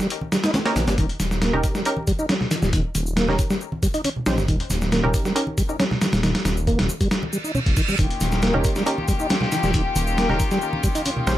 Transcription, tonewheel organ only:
0.32 0.37 G3 medium
0.44 0.51 D#4 medium
0.54 0.59 C#4 medium
0.76 0.81 D#3 medium
0.88 0.95 G3 medium
0.98 1.06 D#3 medium
1.42 1.53 A#3 medium
1.75 1.82 G3 medium
2.07 2.12 G3 medium
2.19 2.26 D#4 medium
2.29 2.34 C#4 medium
2.51 2.56 D#3 medium
2.62 2.70 G3 medium
2.73 2.81 D#3 medium
3.17 3.28 A#3 medium
3.50 3.58 G3 medium
3.83 3.88 G3 medium
3.94 4.01 D#4 medium
4.05 4.09 C#4 medium
4.27 4.31 D#3 medium
4.38 4.45 G3 medium
4.48 4.56 D#3 medium
4.92 5.03 A#3 medium
5.25 5.33 G3 medium
5.58 5.63 G3 medium
5.69 5.76 D#4 medium
5.80 5.85 C#4 medium
6.02 6.06 D#3 medium
6.13 6.20 G3 medium
6.24 6.31 D#3 medium
6.67 6.78 A#3 medium
7.01 7.08 G3 medium
7.33 7.38 G3 medium
7.44 7.52 D#4 medium
7.55 7.60 C#4 medium
7.77 7.82 D#3 medium
7.88 7.96 G3 medium
7.99 8.07 D#3 medium
8.43 8.54 A#3 medium
8.76 8.83 G3 medium
9.08 9.13 G3 medium
9.20 9.27 D#4 medium
9.30 9.35 C#4 medium
9.52 9.57 D#3 medium
9.64 9.71 G3 medium
9.74 9.82 D#3 medium
10.18 10.29 A#3 medium
10.51 10.58 G3 medium
10.84 10.88 G3 medium
10.95 11.02 D#4 medium
11.06 11.10 C#4 medium
11.28 11.32 D#3 medium

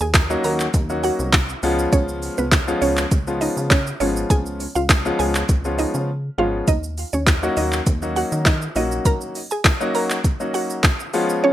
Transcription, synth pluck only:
0.01 0.11 G#4 medium
0.01 0.10 G#5 medium
0.44 0.87 A#4 medium
0.44 0.87 A#5 medium
1.04 1.15 F#4 medium
1.04 1.14 F#5 medium
1.93 2.04 C#4 medium
1.93 2.03 C#5 loud
2.38 2.48 B3 medium
2.38 2.48 B4 medium
2.82 3.25 C#4 medium
2.82 3.24 C#5 medium
3.41 3.52 D#4 medium
3.41 3.52 D#5 medium
3.70 3.82 C#4 medium
3.70 3.81 C#5 medium
4.00 4.12 C#4 medium
4.00 4.11 C#5 medium
4.30 4.41 G#4 medium
4.30 4.41 G#5 loud
4.75 4.86 F4 medium
4.75 4.85 F5 medium
5.19 5.62 G#4 medium
5.19 5.62 G#5 medium
5.79 5.90 D#4 medium
5.79 5.89 D#5 medium
6.38 6.50 F4 medium
6.38 6.49 F5 medium
6.68 6.79 D#4 medium
6.68 6.78 D#5 loud
7.13 7.23 C#4 medium
7.13 7.23 C#5 medium
7.57 8.00 D#4 medium
7.57 8.00 D#5 medium
8.16 8.28 F#4 medium
8.16 8.27 F#5 medium
8.46 8.58 D#4 medium
8.46 8.57 D#5 medium
8.76 8.87 D#4 medium
8.76 8.87 D#5 medium
9.06 9.17 A#4 medium
9.06 9.16 A#5 loud
9.51 9.61 G#4 medium
9.51 9.61 G#5 medium
9.95 10.38 A#4 medium
9.95 10.37 A#5 medium
10.54 10.65 F#4 medium
10.54 10.65 F#5 medium
11.44 11.53 C#4 medium
11.44 11.53 C#5 loud

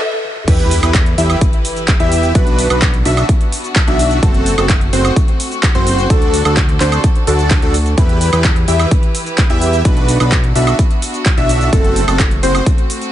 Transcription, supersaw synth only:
0.48 0.80 E4 medium
0.48 0.80 G4 medium
0.48 0.80 B4 medium
0.83 0.96 E4 medium
0.83 0.96 G4 medium
0.83 0.96 B4 medium
1.18 1.39 E4 medium
1.18 1.39 G4 medium
1.18 1.39 E5 loud
2.00 2.32 E4 loud
2.00 2.32 G4 medium
2.00 2.32 E5 loud
2.35 2.67 D4 medium
2.35 2.67 F#4 medium
2.35 2.67 B4 medium
2.70 2.83 D4 medium
2.70 2.83 F#4 medium
2.70 2.83 B4 medium
3.05 3.26 D4 medium
3.05 3.26 F#4 medium
3.05 3.26 E5 loud
3.87 4.20 D4 medium
3.87 4.20 F#4 medium
3.87 4.20 E5 loud
4.23 4.55 C4 medium
4.23 4.55 F#4 medium
4.23 4.55 A4 medium
4.58 4.71 C4 medium
4.58 4.71 F#4 medium
4.58 4.71 A4 medium
4.93 5.14 C4 medium
4.93 5.14 F#4 medium
4.93 5.14 C5 loud
5.75 6.07 C4 loud
5.75 6.07 F#4 medium
5.75 6.07 C5 loud
6.10 6.42 D4 medium
6.10 6.42 F#4 medium
6.10 6.42 A4 medium
6.45 6.58 D4 medium
6.45 6.58 F#4 medium
6.45 6.58 A4 medium
6.81 7.01 D4 medium
6.81 7.01 F#4 medium
6.81 7.01 C5 loud
7.27 7.60 D4 medium
7.27 7.60 F#4 medium
7.27 7.60 A4 loud
7.62 7.75 D4 medium
7.62 7.75 F#4 medium
7.62 7.75 A4 loud
7.98 8.30 E4 medium
7.98 8.30 G4 medium
7.98 8.30 B4 medium
8.33 8.46 E4 medium
8.33 8.46 G4 medium
8.33 8.46 B4 medium
8.68 8.89 E4 medium
8.68 8.89 G4 medium
8.68 8.89 E5 loud
9.50 9.82 E4 loud
9.50 9.82 G4 medium
9.50 9.82 E5 loud
9.85 10.18 D4 medium
9.85 10.18 F#4 medium
9.85 10.18 B4 medium
10.20 10.33 D4 medium
10.20 10.33 F#4 medium
10.20 10.33 B4 medium
10.55 10.76 D4 medium
10.55 10.76 F#4 medium
10.55 10.76 E5 loud
11.38 11.70 D4 loud
11.38 11.70 F#4 medium
11.38 11.70 E5 loud
11.73 12.05 C4 medium
11.73 12.05 F#4 medium
11.73 12.05 A4 medium
12.08 12.21 C4 medium
12.08 12.21 F#4 medium
12.08 12.21 A4 medium
12.43 12.64 C4 medium
12.43 12.64 F#4 medium
12.43 12.64 C5 loud

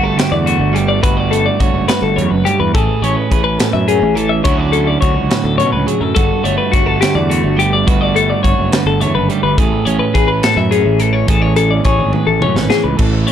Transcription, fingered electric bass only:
0.00 0.14 G1 medium
0.32 0.57 E2 loud
0.60 1.48 G1 medium
1.60 1.73 G1 loud
1.74 1.87 F#1 medium
2.02 2.18 G1 medium
2.17 2.30 E2 medium
2.31 2.44 F#1 medium
2.60 2.72 E2 medium
2.75 2.87 A1 loud
3.02 3.15 A1 medium
3.31 3.56 A1 medium
3.74 3.99 F#2 medium
4.02 4.40 A1 medium
4.45 4.95 D2 loud
5.02 5.14 D2 medium
5.14 5.28 C#2 medium
5.44 5.60 D2 medium
5.58 5.71 B2 medium
5.73 5.86 C#2 medium
6.01 6.14 F#2 medium
6.17 6.29 G1 loud
6.44 6.57 G1 medium
6.74 6.98 G1 medium
7.15 7.41 E2 medium
7.44 8.32 G1 medium
8.44 8.56 G1 loud
8.58 8.70 F#1 medium
8.86 9.01 G1 loud
9.00 9.13 E2 medium
9.15 9.27 F#1 medium
9.43 9.56 G1 medium
9.58 9.70 A1 loud
9.86 9.99 A1 medium
10.14 10.40 A1 medium
10.57 10.82 F#2 medium
10.86 11.24 A1 medium
11.28 11.79 A1 loud
11.85 11.98 A1 loud
11.99 12.12 G#1 medium
12.27 12.42 A1 medium
12.41 12.54 F#2 medium
12.56 12.69 G#1 medium
12.84 12.97 C#2 medium
12.99 13.25 A1 medium

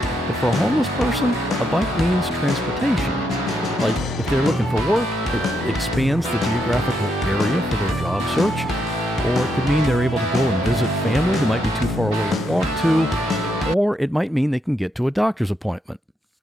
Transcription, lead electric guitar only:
0.00 1.29 A5 medium
4.47 4.62 G4 medium
4.62 4.79 A4 medium
4.79 4.94 B4 medium
4.94 5.11 D5 medium
5.12 5.28 E5 medium
5.28 5.60 G5 medium
5.61 5.87 B5 medium
6.27 6.42 G4 medium
6.42 6.74 A4 medium
6.76 6.92 G4 medium
6.92 7.08 A4 medium
7.08 7.56 G4 medium
7.89 8.37 D5 loud
8.40 8.71 A4 medium
8.71 9.18 G4 medium
9.20 9.67 G4 medium
9.68 11.11 E4 medium
12.63 12.79 E5 medium
12.80 12.96 D5 loud
12.97 13.13 E5 medium
13.13 13.28 D5 medium
13.28 13.45 E5 loud
13.45 13.61 D5 medium
13.63 13.75 E5 medium

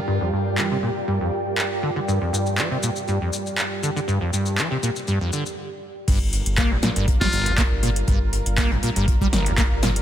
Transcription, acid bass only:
0.08 0.19 G2 loud
0.21 0.31 F2 medium
0.33 0.59 G2 medium
0.58 0.69 F3 medium
0.71 0.78 C3 loud
0.83 0.90 A#2 loud
1.08 1.19 G2 loud
1.21 1.31 F2 medium
1.83 1.90 D3 loud
1.96 2.00 D3 loud
2.08 2.19 G2 loud
2.21 2.31 F2 medium
2.33 2.59 G2 medium
2.58 2.69 F3 loud
2.71 2.78 C3 loud
2.83 2.90 A#2 loud
3.08 3.19 G2 loud
3.21 3.31 F2 medium
3.83 3.90 D3 loud
3.96 4.00 D3 loud
4.08 4.19 G2 loud
4.21 4.31 F2 medium
4.33 4.59 G2 medium
4.58 4.69 F3 loud
4.71 4.78 C3 loud
4.83 4.90 A#2 loud
5.08 5.19 G2 loud
5.21 5.31 F2 medium
5.33 5.44 D3 medium
6.08 6.19 G2 medium
6.58 6.73 A#3 loud
6.71 6.78 F2 medium
6.83 6.90 A#2 loud
6.96 7.06 G2 loud
7.21 7.28 G3 loud
7.33 7.48 G1 loud
7.46 7.53 G2 loud
7.58 7.62 A#3 loud
7.83 7.90 A#2 loud
8.08 8.19 G2 medium
8.58 8.73 A#3 loud
8.71 8.78 F2 medium
8.83 8.90 A#2 loud
8.96 9.06 G2 loud
9.21 9.28 G3 loud
9.33 9.48 G1 loud
9.46 9.53 G2 loud
9.58 9.62 A#3 loud
9.83 9.90 A#2 loud

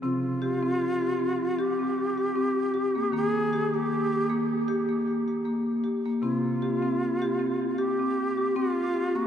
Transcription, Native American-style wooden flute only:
0.04 1.62 F4 medium
1.60 3.14 G4 medium
3.16 3.77 G#4 loud
3.76 4.52 G4 medium
6.23 6.34 E4 medium
6.34 7.80 F4 medium
7.79 8.57 G4 medium
8.56 9.17 F4 medium
9.16 9.27 F#4 medium

